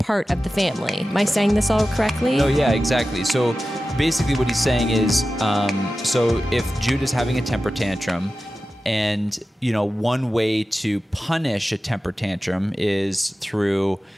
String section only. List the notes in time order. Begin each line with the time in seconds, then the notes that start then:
0.29 D#3 G3 A#3 C4 G4
5.09 D3 G#3 F4
7.50 G5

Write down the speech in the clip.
a part of the family. Am I saying this all correctly? No, yeah, exactly. So basically, what he's saying is, um, so if Judah's having a temper tantrum, and you know, one way to punish a temper tantrum is through